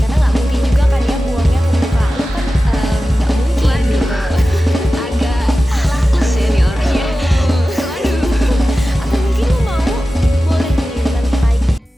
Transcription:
0.00 B1 B3 C#4 E4 G#4 C#5
0.09 snare
0.17 kick, open hi-hat
0.27 snare
0.35 snare, open hi-hat
0.46 snare
0.53 B3 C#4 E4 G#4 C#5, snare, open hi-hat
0.63 snare
0.72 kick, open hi-hat
0.82 kick
0.90 open hi-hat
1.00 snare
1.08 F#1, snare, open hi-hat
1.18 snare
1.28 open hi-hat
1.37 E2, snare
1.45 B3 C#4 E4 G#4 C#5, kick, open hi-hat, noise sweep
1.55 snare
1.63 open hi-hat
1.73 snare
1.82 snare, open hi-hat
1.92 kick
2.00 B3 C#4 E4 G#4 C#5, kick, open hi-hat
2.10 snare
2.19 snare, open hi-hat
2.28 F#1, snare
2.37 snare, open hi-hat
2.47 snare
2.55 B3 C#4 E4 G#4 C#5, kick, open hi-hat
2.65 kick
2.73 B3 C#4 E4 G#4 C#5, snare, open hi-hat
2.83 snare, open hi-hat
2.91 B1 B3 D4 F#4 A4 C#5, kick, open hi-hat
3.02 snare
3.10 kick, open hi-hat
3.19 snare
3.29 snare, open hi-hat
3.38 snare
3.46 B3 D4 F#4 A4 C#5, open hi-hat
3.57 snare
3.65 kick, open hi-hat
3.75 kick
3.84 open hi-hat
3.93 snare
4.01 F#1, snare, open hi-hat
4.12 snare
4.20 open hi-hat
4.29 E2, snare
4.38 B3 D4 F#4 A4 C#5, kick, open hi-hat
4.48 snare
4.56 open hi-hat
4.66 snare
4.75 snare, open hi-hat
4.85 kick
4.93 B3 D4 F#4 A4 C#5, snare, open hi-hat
5.03 snare
5.11 C#2, snare, open hi-hat
5.20 snare, open hi-hat
5.29 A1, snare
5.39 B1, snare, open hi-hat
5.48 snare, open hi-hat
5.58 kick
5.66 open hi-hat
5.76 snare
5.83 B1 B3 D4 F#4 A4 C#5, kick, open hi-hat
5.94 snare
6.03 kick, open hi-hat
6.13 snare
6.21 snare, open hi-hat
6.31 snare
6.39 B3 D4 F#4 A4 C#5, snare, open hi-hat
6.49 snare
6.58 kick, open hi-hat
6.67 kick
6.76 open hi-hat
6.86 snare
6.94 F#1, snare, open hi-hat
7.04 snare
7.13 open hi-hat
7.22 E2, snare
7.30 B3 D4 F#4 A4 C#5, kick, open hi-hat
7.40 snare
7.49 snare, open hi-hat
7.59 snare
7.68 open hi-hat
7.77 snare, open hi-hat
7.86 B3 D4 F#4 A4 C#5
7.95 open hi-hat
8.04 C#2, snare, open hi-hat
8.13 snare
8.22 A1, snare, open hi-hat
8.32 snare, open hi-hat
8.40 B3 D4 F#4 A4 C#5, snare, open hi-hat
8.50 snare, open hi-hat
8.59 B1 B3 D4 F#4 A4 C#5, snare, open hi-hat
8.68 snare, open hi-hat
8.77 B1 B3 C#4 E4 G#4 C#5, kick, open hi-hat
8.87 snare
8.95 kick, open hi-hat
9.05 snare
9.13 snare, open hi-hat
9.23 snare
9.32 B3 C#4 E4 G#4 C#5, open hi-hat
9.42 snare
9.50 kick, open hi-hat
9.60 kick
9.69 open hi-hat
9.79 snare
9.87 F#1, snare, open hi-hat
9.97 snare
10.06 open hi-hat
10.15 E2, snare
10.22 B3 C#4 E4 G#4 C#5, kick, open hi-hat
10.32 snare
10.41 open hi-hat
10.51 snare
10.60 snare, open hi-hat
10.70 kick
10.77 B3 C#4 E4 G#4 C#5, snare, open hi-hat
10.87 snare
10.96 C#2, snare, open hi-hat
11.05 snare, open hi-hat
11.14 B1, snare
11.23 B1, snare, open hi-hat
11.33 snare, open hi-hat
11.43 kick
11.51 open hi-hat
11.61 snare
11.69 B1 B3 C#4 E4 G#4 C#5, kick, open hi-hat

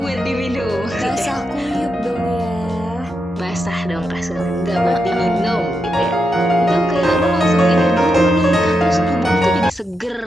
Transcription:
Already playing: F#2 F#5
0.17 A#3 A#4 D#5
0.56 C#3 A#3 A#4 C#5
0.73 C#5
0.92 C2 D#5
1.09 F5
1.30 C4 A#4 F#5
1.49 D#5
1.71 F#3 C4 A#4 F5
1.93 D#5
2.16 F2 F5
2.63 C#4 A#4
3.08 F3 C#4 A#4
3.52 F2
3.96 C4 A4
4.36 F3 C4 F4 A4 C#5
4.67 D#5
4.76 A#2 A#4 F5
5.06 F#5
5.16 F3 C#4 F4 A#4 F5
5.46 A#4 F#5
5.57 F3 C#4 F4
5.84 G#5
5.93 A#2 C#5 A#5
6.12 G#4 F5
6.32 F3 C#4 F4 A#4 F#5
6.50 G#4 F5
6.67 F3 C#4 F4 F#4 D#5
6.95 C#5
7.03 F2 D#4 C5
7.22 F4 C#5
7.41 F3 A3 D#4 A4 D#5
7.59 F4 C#5
7.78 F3 A3 D#4 C5
7.97 C#4 A#4
8.14 F2 D#4 C5
8.44 C#5
8.53 F3 A3 D#4 A4 D#5
8.81 F5
8.93 F3 A3 D#4
9.25 F#2 A#4 F#5
9.42 C#5 A#5
9.63 C#3 A#3 C#4 C5 G#5

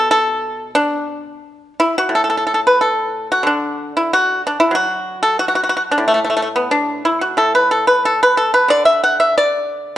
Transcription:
Already playing: B2
0.11 A4
0.75 D4
1.80 E4
1.98 F#4
2.09 A2
2.15 A4
2.24 A4
2.30 A4
2.37 A4
2.47 A4
2.54 A4
2.67 B4
2.81 A4
3.32 F#4
3.43 D3 D4
3.97 E4
4.13 F#4
4.47 D4
4.60 E4
4.71 F#3 F#4
5.23 A4
5.39 F#4
5.48 F#4
5.55 F#4
5.63 F#4
5.69 F#4
5.77 F#4
5.91 D4
5.98 A2
6.08 A3
6.14 A3
6.25 A3
6.30 A3
6.37 A3
6.42 A3
6.56 B3
6.71 D4
7.05 E4
7.21 F#4
7.37 A2 A4
7.55 B4
7.71 A4
7.87 B4
8.05 A4
8.23 B4
8.37 A4
8.54 B4
8.68 D3 D5
8.85 E5
9.04 F#5
9.20 E5
9.38 D5

